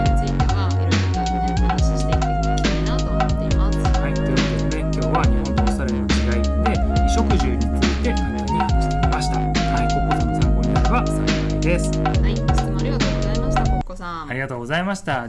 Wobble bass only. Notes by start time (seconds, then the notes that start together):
Already playing: F#1
0.49 F#2
1.14 A#1
1.79 G#1
2.65 G#1
3.08 G#1
3.94 G#1
5.24 C#2
6.10 C#2
6.53 C#2
7.40 C#2
8.00 C2
8.26 C#2
8.69 G#1
9.56 G#1
9.99 G#1
10.85 G#1
12.14 F#1
13.01 F#1
13.44 F#1